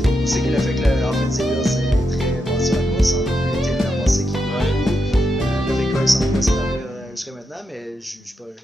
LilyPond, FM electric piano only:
\new Staff \with { instrumentName = "FM electric piano" } { \time 4/4 \key f \mixolydian \tempo 4 = 112 <bes c' ees' g'>8. <bes c' ees' g'>8. <bes c' ees' bes'>8 <bes c' ees' g'>8 <bes c' ees' g'>4 <a c' f' a'>8~ | <a c' f' a'>8. <a c' f' a'>8. <a c' f' a'>8 <a c' f' a'>8 <a c' f' a'>4 <g b d' g'>8~ | <g b d' g'>8. <g b d' g'>8. <g b d' g'>8 <g c' e' g'>8 <g c' e' g'>4 <g c' e' g'>8 | <a c' f' a'>8 r2. r8 | }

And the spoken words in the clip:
aussi que le fait que l'offense des Bills est très basé sur la course. Hein. On a vu Taylor l'an passé qui courait beaucoup. Euh, là, Meka, il semble pas s'établir jusqu'à maintenant, mais je ne suis pas,